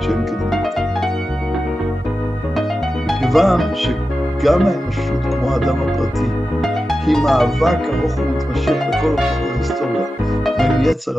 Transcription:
Already playing: tonewheel organ F#3 A#3 D#4, horn section A#3 F#4 D#5
0.01 fingered electric bass F#1, reed electric piano A#3 D#4 F#4 A#4
0.38 fingered electric bass F#1, reed electric piano A#3 D#4 F#4 A#4
0.52 clean electric guitar D#4 F#4 A#4 F#5, grand piano F5
0.63 grand piano D#5 F5
0.76 fingered electric bass F#1, reed electric piano A#3 D#4 F#4 A#4, grand piano F5
0.90 fingered electric bass F#2
0.96 grand piano G#5
1.02 reed electric piano A#3 D#4 F#4 A#4, grand piano F#5
1.29 fingered electric bass C#2
1.41 reed electric piano A#3 D#4 F#4 A#4
1.54 clean electric guitar D#4 F#4 A#4 F#5
1.65 reed electric piano A#3 D#4 F#4 A#4
1.79 fingered electric bass F#1, clean electric guitar D#4 F#4 A#4 F#5
2.04 fingered electric bass G#1, tonewheel organ G#3 B3 D#4, reed electric piano B3 D#4 G#4 B4
2.43 fingered electric bass D#2, reed electric piano A#3 D#4 G#4 C#5
2.49 reed electric piano B3
2.56 fingered electric bass G#2, clean electric guitar D#4 G#4 B4 D#5, grand piano D#5
2.70 grand piano F5
2.81 fingered electric bass D#2, grand piano F#5
2.94 reed electric piano B3 D#4 G#4 B4
3.07 fingered electric bass G#1, grand piano G#5
3.20 reed electric piano B3 D#4 G#4 B4, grand piano F#5
3.35 grand piano F5
3.46 fingered electric bass B1
3.58 fingered electric bass D#2, clean electric guitar D#4 G#4 B4 D#5, grand piano D#5
3.71 reed electric piano B3 D#4 G#4 B4
3.84 fingered electric bass A#1, clean electric guitar D#4 G#4 B4 D#5
3.97 fingered electric bass B1
4.09 fingered electric bass C#2, reed electric piano C#4 F4 G#4 C#5, tonewheel organ C#4 F4
4.47 fingered electric bass C#2, reed electric piano C#4 F4 G#4 D#5
4.60 fingered electric bass C#3, clean electric guitar F4 G#4 C#5 F5
4.85 fingered electric bass G#1
4.97 reed electric piano C#4 F4 G#4 C#5
5.11 fingered electric bass B1
5.24 reed electric piano C#4 F4 G#4 C5
5.32 reed electric piano C#5
5.49 fingered electric bass C#2
5.62 fingered electric bass D#2, clean electric guitar F4 G#4 C#5 F5
5.76 reed electric piano C#4 F4 G#4 C#5
5.87 fingered electric bass F#1, clean electric guitar F4 G#4 C#5 F5
6.13 fingered electric bass G#1, tonewheel organ B3 D#4, reed electric piano B3 D#4 G#4 B4
6.50 fingered electric bass D#2, reed electric piano B3 D#4 G#4 B4
6.63 fingered electric bass G#2, clean electric guitar D#4 G#4 B4 D#5, grand piano F5
6.76 grand piano F#5
6.89 fingered electric bass D#2, grand piano G#5
7.02 reed electric piano B3 D#4 G#4 B4
7.14 fingered electric bass G#1, grand piano A#5
7.27 reed electric piano B3 D#4 G#4 B4, grand piano G#5
7.40 grand piano F#5
7.53 fingered electric bass B1
7.66 fingered electric bass D#2, clean electric guitar D#4 G#4 B4 D#5, grand piano F5
7.78 reed electric piano B3 D#4 G#4 B4
7.92 fingered electric bass A#1, clean electric guitar D#4 G#4 B4 D#5
8.04 fingered electric bass B1
8.17 fingered electric bass C#2, tonewheel organ C#4 F4, reed electric piano C#4 F4 G#4 C#5
8.54 fingered electric bass C#2, reed electric piano C#4 D#4 G#4 A#4
8.61 reed electric piano F4
8.67 fingered electric bass C#3, horn section G#3 F4 C#5, clean electric guitar F4 G#4 C#5 F5, grand piano D#5
8.81 grand piano F5
8.92 fingered electric bass G#1, horn section G#3 F4 C#5, grand piano F#5
9.05 reed electric piano C#4 F4 G#4 C#5
9.18 fingered electric bass B1, horn section G#3 F4 C#5, grand piano F5
9.30 reed electric piano C#4 F4 G#4 A#4
9.56 fingered electric bass C#2
9.70 clean electric guitar F4 G#4 C#5 F5
9.81 reed electric piano C#4 F4 G#4 C#5
9.94 clean electric guitar F4 G#4 C#5 F5
10.19 fingered electric bass G#1, reed electric piano G#3 B3 D#4 G#4 B4, tonewheel organ G#3 B3 D#4
10.46 grand piano D#5
10.57 fingered electric bass G#1, reed electric piano G#3 B3 D#4 G#4 B4, grand piano F5
10.70 clean electric guitar D#4 G#4 B4 D#5
10.83 reed electric piano G#3 B3 D#4 G#4 B4

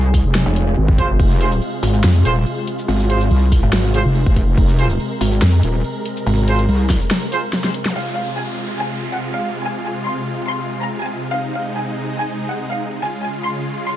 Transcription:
Already playing: wobble bass C2, supersaw synth C3 G#3 G#4
0.14 kick, open hi-hat
0.25 wobble bass F1
0.35 snare
0.46 wobble bass F1
0.56 closed hi-hat
0.77 wobble bass G#1
0.88 kick
0.98 brass ensemble F4 G#4 C5, kick, closed hi-hat
1.19 wobble bass F1, supersaw synth F4, kick, crash
1.31 shaker
1.41 brass ensemble F4 G#4 C5, closed hi-hat
1.52 closed hi-hat, shaker
1.62 crash
1.83 wobble bass G#1, open hi-hat
1.94 shaker
2.04 wobble bass F2, snare, crash
2.25 wobble bass D#1, brass ensemble F4 G#4 C5, closed hi-hat
2.46 crash
2.67 closed hi-hat
2.79 shaker
2.88 wobble bass G#1, crash
3.00 shaker
3.10 brass ensemble F4 G#4 C5, closed hi-hat
3.21 closed hi-hat, shaker
3.31 wobble bass C2, crash
3.52 kick, open hi-hat
3.63 wobble bass G#1
3.73 snare, crash
3.94 brass ensemble F4 G#4 C5, closed hi-hat
4.05 wobble bass F1
4.15 crash
4.26 wobble bass F1, kick
4.36 kick, closed hi-hat
4.57 wobble bass F1, supersaw synth A#4, kick, crash
4.69 shaker
4.79 brass ensemble F4 G#4 C5, closed hi-hat
4.90 closed hi-hat, shaker
5.00 crash
5.21 wobble bass G#1, open hi-hat
5.32 shaker
5.42 wobble bass F2, snare, crash
5.63 wobble bass D#1, closed hi-hat
5.84 crash
6.05 closed hi-hat
6.17 shaker
6.27 wobble bass G#1, crash
6.38 shaker
6.48 brass ensemble F4 G#4 C5, closed hi-hat
6.59 closed hi-hat, shaker
6.69 wobble bass C2, crash
6.90 kick, snare, open hi-hat
7.01 shaker
7.11 snare, crash
7.32 brass ensemble F4 G#4 C5, closed hi-hat
7.53 snare, crash
7.64 snare
7.74 closed hi-hat
7.85 snare, zap
7.95 supersaw synth C3 G#3 F4, violin section F5, crash, downlifter
8.17 violin section F5
8.38 violin section G#5
8.80 violin section G#5
9.12 violin section F#5
9.33 violin section F5
9.65 violin section G#5
9.86 violin section G#5
10.07 violin section C6
10.49 violin section C6
10.81 violin section A#5
11.02 violin section G#5
11.34 supersaw synth G#3 D#4, violin section F5
11.55 violin section F5
11.76 violin section G#5
12.18 violin section G#5
12.50 violin section F#5
12.71 violin section F5
13.02 supersaw synth C#3 G#3 F4, violin section G#5
13.24 violin section G#5
13.45 violin section C6
13.87 violin section C6

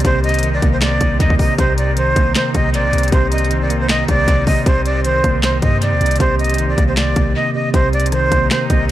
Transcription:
Already playing: tine electric piano C3 D#3 A#3, flute section C4 D#4 G4 A#4
0.00 closed hi-hat
0.05 808-style bass C2, tine electric piano C3, flute C5, kick, closed hi-hat
0.24 flute D#5, closed hi-hat
0.29 closed hi-hat
0.34 closed hi-hat
0.39 closed hi-hat
0.43 tine electric piano D#3, closed hi-hat
0.53 flute D5
0.62 808-style bass C2, tine electric piano A#3, kick, closed hi-hat
0.73 flute C5
0.81 flute D5, snare, clap, closed hi-hat
1.01 808-style bass C2, tine electric piano C3, kick, closed hi-hat
1.20 808-style bass D#2, flute D#5, kick, closed hi-hat
1.30 kick
1.39 tine electric piano C3, flute D#5, kick, open hi-hat
1.58 808-style bass C2, tine electric piano C3, flute section C4, flute C5, kick, closed hi-hat
1.78 flute D5, closed hi-hat
1.97 tine electric piano D#3, flute C5, closed hi-hat
2.16 808-style bass C2, tine electric piano A#3, kick, closed hi-hat
2.35 flute C5, snare, clap, closed hi-hat
2.54 808-style bass C2, tine electric piano C3, flute D#5, kick, closed hi-hat
2.74 808-style bass A#1, flute D5, closed hi-hat
2.84 808-style bass C2
2.93 808-style bass C2, tine electric piano C3, closed hi-hat
2.98 closed hi-hat
3.03 closed hi-hat
3.08 closed hi-hat
3.12 808-style bass C2, tine electric piano C3, flute C5, kick, closed hi-hat
3.32 flute D#5, closed hi-hat
3.38 closed hi-hat
3.44 closed hi-hat
3.51 tine electric piano D#3, closed hi-hat
3.61 flute D5
3.70 tine electric piano A#3, closed hi-hat
3.80 flute C5
3.89 flute D#5, snare, clap, closed hi-hat
4.08 808-style bass C2, tine electric piano C3, flute D5, kick, closed hi-hat
4.28 808-style bass C2, kick, closed hi-hat
4.47 tine electric piano C3, 808-style bass C3, flute D#5, kick, open hi-hat
4.66 808-style bass C2, tine electric piano C3, flute section G4, flute C5, kick, closed hi-hat
4.85 flute D5, closed hi-hat
5.04 tine electric piano D#3, flute C5, closed hi-hat
5.24 808-style bass C2, tine electric piano A#3, kick, closed hi-hat
5.43 flute C5, snare, clap, closed hi-hat
5.62 808-style bass G2, tine electric piano C3, flute D#5, kick, closed hi-hat
5.82 flute D5, closed hi-hat
5.92 808-style bass D#2
6.01 808-style bass C2, tine electric piano C3, closed hi-hat
6.06 closed hi-hat
6.11 closed hi-hat
6.16 closed hi-hat
6.20 808-style bass C2, tine electric piano C3, flute C5, kick, closed hi-hat
6.39 flute D#5, closed hi-hat
6.44 closed hi-hat
6.49 closed hi-hat
6.54 closed hi-hat
6.58 tine electric piano D#3, closed hi-hat
6.69 flute D5
6.78 808-style bass C2, tine electric piano A#3, kick, closed hi-hat
6.88 flute C5
6.97 flute D5, snare, clap, closed hi-hat
7.16 808-style bass C2, tine electric piano C3, kick, closed hi-hat
7.35 flute D#5
7.55 tine electric piano C3, flute D#5
7.74 808-style bass C2, tine electric piano C3, flute section C4 D#4 G4 A#4, flute C5, kick, closed hi-hat
7.93 flute D5, closed hi-hat
8.00 closed hi-hat
8.06 closed hi-hat
8.12 tine electric piano D#3, flute C5, cross-stick, closed hi-hat
8.31 808-style bass C2, tine electric piano A#3, kick, closed hi-hat
8.51 flute C5, snare, clap, closed hi-hat
8.70 808-style bass C2, tine electric piano C3, flute D#5, kick, closed hi-hat

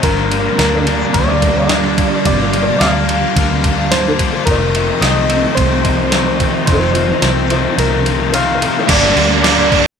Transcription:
Already playing: string machine A#5
0.02 picked electric bass G1, overdriven electric guitar G2 D3 G3 A#3 D4, clean electric guitar F3, string machine G4 F5, soft synth lead A#4, kick, ride
0.17 snare
0.31 clean electric guitar F3, ride
0.57 picked electric bass D2, overdriven electric guitar D3 G3 A#3 D4, clean electric guitar D4, soft synth lead A#4, snare, ride
0.86 clean electric guitar F3, overdriven electric guitar G3 A#3 D4, ride
1.13 picked electric bass D2, overdriven electric guitar G2 D3 G3 A#3 D4, clean electric guitar A#3, soft synth lead D5, kick, ride
1.42 clean electric guitar F3, kick, ride
1.69 overdriven electric guitar D3 G3 A#3 D4, clean electric guitar F3, snare, ride
1.84 snare
1.98 clean electric guitar F3, kick, ride
2.25 picked electric bass G1, overdriven electric guitar G2 D3 G3 A#3 D4, clean electric guitar F3, soft synth lead D5, kick, ride
2.40 snare
2.53 clean electric guitar F3, ride
2.80 picked electric bass D2, overdriven electric guitar D3 G3 A#3 D4, clean electric guitar D4, soft synth lead F5, snare, ride
3.08 clean electric guitar F3, overdriven electric guitar G3 A#3 D4, ride
3.36 picked electric bass D2, overdriven electric guitar G2 D3 G3 A#3 D4, clean electric guitar A#3, kick, ride
3.64 clean electric guitar F3, kick, ride
3.91 overdriven electric guitar D3 G3 A#3 D4, clean electric guitar F3, soft synth lead C5, snare, ride
4.19 clean electric guitar F3, kick, ride
4.46 picked electric bass F1, overdriven electric guitar F2 C3 D#3 A3 C4 D#4, clean electric guitar D#3, string machine F4 D#5, soft synth lead A#4, kick, ride
4.74 clean electric guitar D#3, ride
5.01 picked electric bass C2, overdriven electric guitar C3 D#3 A3 C4, clean electric guitar C4, soft synth lead D#5, snare, ride
5.29 clean electric guitar D#3, overdriven electric guitar D#3 A3 C4, ride
5.55 picked electric bass C2, overdriven electric guitar F2 C3 D#3 A3, soft synth lead C5, kick, ride
5.59 overdriven electric guitar C4
5.85 clean electric guitar D#3, kick, ride
6.12 overdriven electric guitar C3 D#3 A3 C4, clean electric guitar D#3, snare, ride
6.40 clean electric guitar D#3, kick, ride
6.66 picked electric bass F1, overdriven electric guitar F2 C3 D#3 A3 C4, clean electric guitar D#3, soft synth lead C5, string machine F5, kick, ride
6.81 snare
6.95 clean electric guitar D#3, ride
7.22 picked electric bass C2, overdriven electric guitar C3 D#3 A3 C4, clean electric guitar C4, snare, ride
7.50 clean electric guitar D#3, overdriven electric guitar D#3 A3 C4, ride
7.76 picked electric bass C2, overdriven electric guitar F2 C3 D#3 A3 C4, soft synth lead A#4, ride
8.06 clean electric guitar D#3, ride
8.32 overdriven electric guitar C3 D#3 A3 C4, clean electric guitar D#3, soft synth lead F5, ride
8.61 clean electric guitar D#3, ride
8.88 picked electric bass G1, overdriven electric guitar G2 D3 G3 A#3 D4, clean electric guitar A#3, string machine G4 D5 A#5, soft synth lead D5, kick, crash
9.15 picked electric bass D2, overdriven electric guitar D3 G3 A#3 D4, clean electric guitar D4, crash
9.30 overdriven electric guitar G3 A#3 D4
9.43 overdriven electric guitar G2 D3 G3 A#3 D4, clean electric guitar A#3, soft synth lead D5, snare, crash
9.58 overdriven electric guitar G3 A#3 D4
9.70 distorted electric guitar G2 D4, overdriven electric guitar D3 G3 A#3, clean electric guitar A#3, muted overdriven electric guitar stroke, kick, crash
9.75 overdriven electric guitar D4

